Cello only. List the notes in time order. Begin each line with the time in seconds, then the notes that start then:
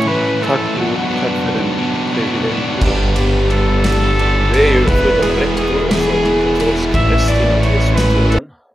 0.07 B4
0.43 A4
0.77 F#4
2.81 G4
3.16 G4
3.50 A4
4.87 B4
5.22 G#4
5.55 G#4
5.91 G#4
6.94 E5
7.28 D5
7.62 C#5
7.95 B4
8.30 A4